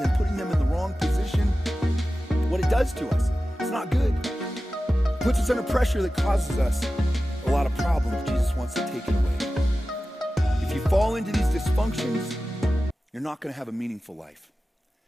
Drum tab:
CC |----------------|----------------|----------------|----------------|
HH |----------------|----------------|----------------|----------------|
SD |------o---o-o---|----------o-o---|------o---o-o---|------o---or----|
BD |o--o--o-o-------|o--o----o-----o-|o--o--o-o-------|o--o----o--o----|

CC |x---------------|
HH |x-x-x-x-x-x-x-x-|
SD |------o---o-o---|
BD |o--o--o-o-------|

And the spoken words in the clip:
and putting them in the wrong position, what it does to us, it's not good. It puts us under pressure that causes us a lot of problems. Jesus wants to take it away. If you fall into these dysfunctions, you're not going to have a meaningful life.